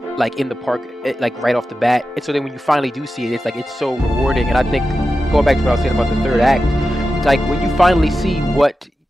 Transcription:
Already playing: A3 C4 F4 A4
0.03 F2 F3 A3 F4
0.36 F2 A3 C4 F4
0.68 F2 A3 F4
1.02 F2 A3 F4
1.34 F2 F3 A3 F4, swell
1.68 F2 A3 F4
2.01 F2 A3 C4 F4
2.33 F2 A3 F4
2.67 F2 F3 A3 F4
3.00 F2 A3 C4 F4 F5
3.33 F2 A3 F4
3.66 F2 A3 F4
3.99 D1 D2 D3 F3 A3 D4 F4 A4 F5 A5, taiko, impact
4.32 F3
4.66 A3 G5
4.99 D4
5.32 D3 F5, taiko
5.65 F3
5.97 F3
6.31 E5
6.63 D3 F5, taiko
6.97 F3
7.29 A3 F5
7.63 D4
7.95 D3, taiko
8.28 F3 F5

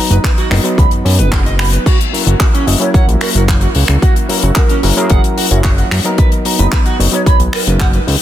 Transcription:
Already playing: F#3 B3 D#4 A#5
0.10 F#1 B4, closed hi-hat
0.24 B4, kick, clap, closed hi-hat
0.38 F#4, closed hi-hat
0.50 F#1 F#3 B3 D#4 A#4, finger snap, open hi-hat
0.64 F#3 B3 D#4, closed hi-hat
0.78 C#2 B5, kick, closed hi-hat
0.91 F#2, closed hi-hat
1.05 F#2 B3, open hi-hat
1.19 F#1 B4, closed hi-hat
1.32 B3, kick, clap, closed hi-hat
1.46 D#5, closed hi-hat
1.59 B5, finger snap, open hi-hat
1.73 B4, closed hi-hat
1.86 A#3 E4 F#4, kick, closed hi-hat, crash
2.01 closed hi-hat
2.12 F#3 C#4 E4 A#4, open hi-hat
2.27 F#1 F#4, closed hi-hat
2.40 F#4, kick, clap, closed hi-hat
2.54 C#4, closed hi-hat
2.67 F#1 F#3 C#4 E4 D#5, open hi-hat
2.80 F#3 C#4 E4 A#4 C#5, closed hi-hat
2.94 A#1 C#5 F#5, kick, closed hi-hat
3.08 A#1, closed hi-hat
3.21 F#4 A#4, finger snap, open hi-hat
3.35 F#1 F#4 A#4, closed hi-hat
3.48 C#5, kick, clap, closed hi-hat
3.61 F#4, closed hi-hat
3.75 C#2, open hi-hat
3.88 C#2, finger snap
4.02 F#4, kick, closed hi-hat
4.16 closed hi-hat
4.29 F#3 C#4 E4 A#4, open hi-hat
4.43 F#1 F#4, closed hi-hat
4.55 F#4 A#4, kick, clap, closed hi-hat
4.69 C#4, closed hi-hat
4.83 F#1 F#3 C#4 E4 A#4, open hi-hat
4.97 F#3 C#4 E4 G#4 A#4, closed hi-hat
5.10 F#1 G#4 F#5, kick, closed hi-hat
5.24 closed hi-hat
5.38 F#4, open hi-hat
5.51 F#1 F#3 C#4 E4 F#4 C#5, closed hi-hat
5.64 C#5, kick, clap, closed hi-hat
5.78 F#4, closed hi-hat
5.91 F#2, finger snap, open hi-hat
6.05 F#3 B3 D#4 A#4, closed hi-hat
6.18 B3 D#4 B4, kick, closed hi-hat
6.32 closed hi-hat
6.45 F#3 B3 D#4 A#5, open hi-hat
6.59 F#1 B4, closed hi-hat
6.72 B4, kick, clap, closed hi-hat
6.86 F#4, closed hi-hat
6.99 F#1 F#3 B3 D#4 C#5, open hi-hat
7.12 F#3 B3 D#4 C#5, closed hi-hat
7.26 B1 C#5 B5, kick, closed hi-hat
7.40 B1, closed hi-hat
7.53 A#4 B4, finger snap, open hi-hat
7.67 F#1 A#4 B4, closed hi-hat
7.80 F#5, kick, clap, closed hi-hat
7.93 B4, closed hi-hat
8.07 C#2, open hi-hat

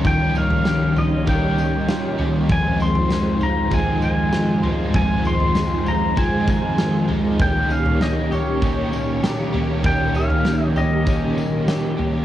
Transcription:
Already playing: D#3 G3 C#4 D#4 F4 C#5
0.02 D#3 F3 A#3 D#4 G4, kick, floor tom, tambourine
0.07 G4 C#5 G5
0.35 D#4 F5, tambourine
0.50 floor tom
0.65 C#4, snare, tambourine
0.96 F4 D#5, floor tom, tambourine
1.26 A#3 D#4 G4 C#5 G5, kick, floor tom, tambourine
1.57 C#4, tambourine
1.88 F4, snare, tambourine
2.18 A#3 C#4 D#4 G4 C#5, floor tom
2.48 F2 F3 G#3 D#4 F4 C5, kick, floor tom, tambourine
2.52 F4 C5 G#5
2.80 C4 C6, tambourine
2.95 floor tom
3.11 G#3, snare, tambourine
3.41 F4 A#5, floor tom, tambourine
3.71 G#3 C4 D#4 F4 C5 G#5, kick, floor tom, tambourine
4.02 G#3 G#5, tambourine
4.33 F4, snare, tambourine
4.63 G#3 D#4 F4 C5, floor tom
4.93 F2 F3 G#3 D#4 G#5, kick, floor tom, tambourine
4.97 F4 C5
5.25 C4 C6, tambourine
5.40 floor tom
5.55 G#3, snare, tambourine
5.86 F4 A#5, floor tom, tambourine
6.16 G#3 C4 D#4 F4 C5 G#5, kick, tambourine
6.47 G#3 G#5, kick, tambourine
6.78 F4, snare, tambourine
7.08 G#3 D#4 F4 C5, floor tom
7.38 D#3 A#3 G4 C#5 G5, kick, floor tom, tambourine
7.42 C#4 G4
7.70 C#4 F5, tambourine
7.86 floor tom
8.01 A#3 D#5, snare, tambourine
8.31 G4 C#5, floor tom, tambourine
8.61 D#3 A#3 C#4 G4, kick, tambourine
8.92 A#3, tambourine
9.23 G4, snare, tambourine
9.53 A#3 C#4 G4, floor tom
9.82 D#3 A#3, kick, floor tom, tambourine
9.86 C#4 G4 G5
10.15 C#4 F5, tambourine
10.30 floor tom
10.45 A#3, snare, tambourine
10.64 D#5
10.76 G4 D#5, floor tom, tambourine
11.05 D#3 A#3 C#4 G4, kick, tambourine
11.37 A#3, tambourine
11.68 G4, snare, tambourine
11.97 A#3 C#4 G4, floor tom

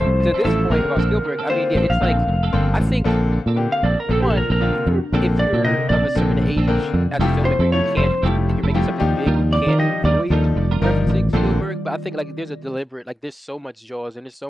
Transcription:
Already playing: F3 A3 E4 A4 C5
0.07 C2, muted clean electric guitar stroke
0.20 muted clean electric guitar stroke
0.33 C4 E4 A4, muted fretless electric bass stroke
0.44 A1 F3 G3 A3 C4 E4 A4
0.60 muted clean electric guitar stroke
0.70 A#1 D3 A#3 C4 A#4, muted clean electric guitar stroke
0.85 muted fretless electric bass stroke
0.97 A#1 F3 C4 D4 A4
1.13 muted clean electric guitar stroke
1.24 muted clean electric guitar stroke
1.39 C4 D4 A4
1.50 D3 A#3 C4 F4 C5, muted clean electric guitar stroke
1.75 A1 F3 C4 D4 A4
1.90 A#1 F5, muted clean electric guitar stroke
2.00 A#1 D3 F3 A#3 C4 D4 A4
2.17 muted clean electric guitar stroke
2.27 F1, muted clean electric guitar stroke
2.43 C4 D4 A4
2.53 G1 D3 F3 A#3 C4 D4 A4 C6
2.69 muted clean electric guitar stroke
2.80 A1, muted clean electric guitar stroke
3.04 A#1 C3 D3 F3 A#3 C4 D4 A4
3.21 muted clean electric guitar stroke
3.32 muted clean electric guitar stroke
3.46 A#2 C4 D4 A4
3.56 D3 A#3 C4 G4, muted clean electric guitar stroke
3.72 F5
3.83 A#1 F3 C4 D4 A4 D5
3.99 A#4, muted clean electric guitar stroke
4.08 A#1 D3 F3 A#3 C4 D4 A4
4.13 A4
4.23 G4, muted clean electric guitar stroke
4.30 A4
4.35 A#4, muted clean electric guitar stroke
4.50 A#1 C4 D4 A4 A#4
4.61 D3 F3 A#3 C4 D4 F4 A4
4.76 muted clean electric guitar stroke
4.86 F2, muted clean electric guitar stroke
5.12 A#1 D3 F3 A#3 C4 D4 A4
5.28 muted clean electric guitar stroke
5.39 D5, muted clean electric guitar stroke
5.53 A#2 C4 D4 A4
5.65 D3 A#3 C4 A#4 D#5, muted clean electric guitar stroke
5.89 A#1 F3 C4 D4 A4 D5
6.06 muted clean electric guitar stroke
6.15 A#1 D3 F3 A#3 C4 D4 A4
6.32 muted clean electric guitar stroke
6.43 muted clean electric guitar stroke
6.56 A#1 C4 D4 A4
6.67 D3 F3 A#3 C4 D4 A4 A#4
6.82 muted clean electric guitar stroke
6.93 F2, muted clean electric guitar stroke
7.19 F1 F3 G3 A3 C4 E4 G4 A4
7.35 muted clean electric guitar stroke
7.45 C5, muted clean electric guitar stroke
7.59 F2 C4 E4 A4
7.71 F3 A3 E4 A4 C#5, muted clean electric guitar stroke
7.97 F1 G3 C4 E4 A4 C5
8.11 muted clean electric guitar stroke
8.22 F1 F3 G3 A3 C4 E4 G4 A4
8.37 muted clean electric guitar stroke
8.49 muted clean electric guitar stroke
8.63 F1 C4 E4 A4
8.74 F3 G3 A3 C4 E4 G4 A4
8.89 muted clean electric guitar stroke
8.99 D#2 D#3 F3 G3 D4 D#4 F4 G4 D5, muted clean electric guitar stroke
9.26 D#2 G3 D4 F4 A#4
9.42 muted clean electric guitar stroke
9.53 D5, muted clean electric guitar stroke
9.67 D#3 D4 F4 A#4
9.78 F3 D4 D#4 G4 D#5, muted clean electric guitar stroke
10.04 D#2 G3 D4 F4 A#4 D5
10.20 muted clean electric guitar stroke
10.30 D#2 F3 G3 D4 D#4 F4 A4 A#4
10.46 muted clean electric guitar stroke
10.56 F1, muted clean electric guitar stroke
10.71 D4 F4 A#4
10.82 G1 F3 G3 D4 D#4 F4 A#4
10.98 muted clean electric guitar stroke
11.07 A1, muted clean electric guitar stroke
11.33 A#1 D3 A3 A#3 C4 D4 F4 A4 C5

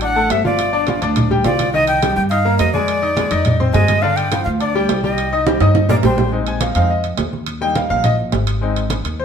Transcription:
Already playing: A1
0.01 D4 D5 F#5 D6, high conga, high timbale
0.16 A3 A4 A5, high conga
0.30 G1 E5, high conga, high timbale, low timbale
0.44 F3 F4 D5 F5, high conga
0.59 high conga, high timbale
0.73 D4 D5 D6, high conga
0.87 F3 F4 F5, high conga, high timbale, low timbale
1.02 D2 D4 D5 D6, high conga, high timbale
1.16 high conga, low conga, high timbale
1.31 G3 G4 G5, high conga, low conga
1.44 C2 F3 F4 D5 F5, high conga, high timbale, low timbale
1.59 high conga, high timbale
1.73 D#3 D#4 D#5, high conga
1.87 G5, high conga, high timbale
2.02 G3 G4 G5, high conga, high timbale, low timbale
2.16 G2 G5, high conga
2.30 D#4 D#5 F5 D#6, high conga, high timbale
2.45 A#3 A#4 A#5, high conga
2.58 F2 D#5, high conga, high timbale, low timbale
2.73 G#3 G#4 D5 G#5, high conga
2.88 high conga, high timbale
3.02 D#4 D#5 D#6, high conga
3.16 G#3 G#4 G#5, high conga, high timbale, low timbale
3.31 F2 D#4 D#5 D#6, high conga, high timbale
3.45 high conga, low conga, high timbale
3.60 C4 C5 C6, high conga, low conga
3.73 G2 G#3 G#4 D#5 G#5, high conga, high timbale, low timbale
3.88 high conga, high timbale
4.02 D3 D4 D5 F5, high conga
4.16 G5, high conga, high timbale
4.32 F3 F4 F5, high conga, high timbale, low timbale
4.44 D2 F5, high conga
4.60 D4 D5 D6, high conga, high timbale
4.75 G3 G4 G5, high conga
4.89 C2, high conga, high timbale, low timbale
5.04 G3 G4 D#5 G5, high conga
5.18 high conga, high timbale
5.32 D#4 D#5 D#6, high conga
5.47 G3 G4 G5, high conga, high timbale
5.60 G2 D#4 D#5 D#6, high conga, high timbale
5.75 high conga, high timbale
5.89 A#3 A#4 D5 A#5, low conga, low timbale
6.03 A#1 G3 G4 C5 G5, low conga, low timbale
6.18 low conga, low timbale
6.32 G#3 C4 D#4, high conga
6.46 G#5, high conga, high timbale
6.61 F5, high conga, high timbale, low timbale
6.75 F2 G#3 C4 D#4 F5, high conga, high timbale
6.90 D#5, high conga
7.04 high conga, high timbale
7.17 D#2, high conga, high timbale, low timbale
7.33 high conga
7.46 high conga, high timbale
7.61 G3 A#3 D#4 G5, high conga
7.75 F5, high conga, high timbale, low timbale
7.90 A#1 F5, high conga
8.04 D#5, high conga, low conga, high timbale
8.19 high conga
8.32 G#1, high conga, high timbale, low timbale
8.47 high timbale
8.61 G#3 C4 D#4, high conga
8.76 high conga, high timbale
8.90 high conga, high timbale, low timbale
9.05 D#2, high conga, high timbale
9.19 C5, high conga

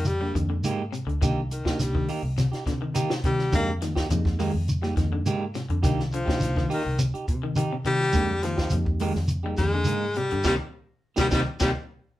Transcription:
Already playing: F2
0.05 G3, closed hi-hat, shekere
0.21 G3 G#3 A#3 D4 G4
0.35 F2 D#3, muted clean electric guitar stroke, kick, closed hi-hat, shekere
0.50 D3, muted clean electric guitar stroke
0.63 G#2 G#3 A#3 D#4 G4, closed hi-hat, shekere
0.92 C3, muted clean electric guitar stroke, closed hi-hat, shekere
1.07 D2 D3, muted clean electric guitar stroke, closed hi-hat
1.21 C2 D#3 A#3 D4 D#4 G4, kick, closed hi-hat, shekere
1.51 D#3, muted clean electric guitar stroke, closed hi-hat, shekere
1.65 C3 A#3 D4 D#4 G4, muted fingered electric bass stroke, kick, snare
1.79 C2 G3, muted clean electric guitar stroke, snare, closed hi-hat, shekere
1.95 D#3, muted clean electric guitar stroke, kick
2.08 A#3 D#4 G4, open hi-hat, shekere
2.23 C2, muted clean electric guitar stroke
2.38 C3, snare, closed hi-hat, shekere
2.52 D#4 G4, muted fingered electric bass stroke, snare, closed hi-hat
2.66 C3 D3, muted clean electric guitar stroke, kick, snare, closed hi-hat, shekere
2.81 D#3, muted clean electric guitar stroke
2.94 D#3 A#3 D#4 G4, closed hi-hat, shekere
3.10 C3, snare
3.24 C3 D#3 G3, muted clean electric guitar stroke, kick, closed hi-hat, shekere
3.38 muted clean electric guitar stroke, snare
3.52 F2 D3 G3 G#3 A#3 D#4 G4, kick, snare, closed hi-hat, shekere
3.81 D#3 G3 G#3 A#3 D#4, muted clean electric guitar stroke, snare, closed hi-hat, shekere
3.95 A#3 D#4 G4, kick, snare
4.10 F2 F3 G3 G#3 A#3 D#4, muted clean electric guitar stroke, closed hi-hat, shekere
4.25 muted clean electric guitar stroke, kick, snare
4.39 D#3 G#3 A#3 D#4 G4, open hi-hat, shekere
4.54 F2, muted clean electric guitar stroke
4.68 closed hi-hat, shekere
4.82 G3 G#3 A#3 D#4 G4, snare
4.97 F2 D#3, muted clean electric guitar stroke, kick, snare, closed hi-hat, shekere
5.12 D3, muted clean electric guitar stroke
5.25 G#2 G#3 A#3 D#4 G4, closed hi-hat, shekere
5.54 C3, muted clean electric guitar stroke, snare, closed hi-hat, shekere
5.69 F2 D3, muted clean electric guitar stroke, closed hi-hat
5.82 C2 D#3 A#3 D4 D#4 G4, kick, snare, closed hi-hat, shekere
6.00 snare
6.11 D3 F3, muted clean electric guitar stroke, closed hi-hat, shekere
6.25 C3 A#3 D4 D#4 G4, muted fingered electric bass stroke, kick, snare
6.40 C2, muted clean electric guitar stroke, snare, closed hi-hat, shekere
6.55 D#3, muted clean electric guitar stroke, kick, snare
6.69 D#3 A#3 D#4 G4, open hi-hat, shekere
6.84 C2, muted clean electric guitar stroke
6.99 C3, closed hi-hat, shekere
7.14 D#4 G4, muted fingered electric bass stroke, closed hi-hat
7.28 C3, muted clean electric guitar stroke, kick, closed hi-hat, shekere
7.43 D#3, muted clean electric guitar stroke
7.56 D#3 D#4 G4, muted clean electric guitar stroke, closed hi-hat, shekere
7.72 C3
7.84 C3 D#3 G3, muted clean electric guitar stroke, closed hi-hat, shekere
7.99 muted clean electric guitar stroke, snare
8.13 F2 D3 G#3 A#3 D#4 G4, muted clean electric guitar stroke, kick, closed hi-hat, shekere
8.41 D#3 F3 G#3 A#3 D#4 G4, muted clean electric guitar stroke, snare, closed hi-hat, shekere
8.56 A#3 D#4 G4, kick, snare
8.70 F2 F3 G#3 A#3 D#4 G4, muted clean electric guitar stroke, closed hi-hat, shekere
8.85 muted clean electric guitar stroke, kick
8.99 D#3 G#3 A#3 D#4 G4, open hi-hat, shekere
9.15 F2, muted clean electric guitar stroke, snare
9.28 closed hi-hat, shekere
9.43 G3 G#3 A#3 D#4 G4 G#4
9.57 F2 D#3 G#3, muted clean electric guitar stroke, kick, snare, closed hi-hat, shekere
9.72 D3, muted clean electric guitar stroke
9.84 G#3 A#3 D#4, muted clean electric guitar stroke, closed hi-hat, shekere
9.89 G#2
10.13 C3, muted clean electric guitar stroke, closed hi-hat, shekere
10.18 G3
10.29 G2 D3, muted clean electric guitar stroke, closed hi-hat
10.44 C2 C3 D#3 G3 A#3 C4 D#4 G4, kick, snare, shekere
11.16 C2 C3 D#3 G3 A#3 C4 D#4 G4, kick, snare, shekere
11.20 G3
11.31 C2 C3 D#3 G3 A#3 C4 D#4 G4, kick, snare, shekere
11.60 C2 C3 D#3 G3 A#3 C4 D#4 G4, kick, snare, shekere

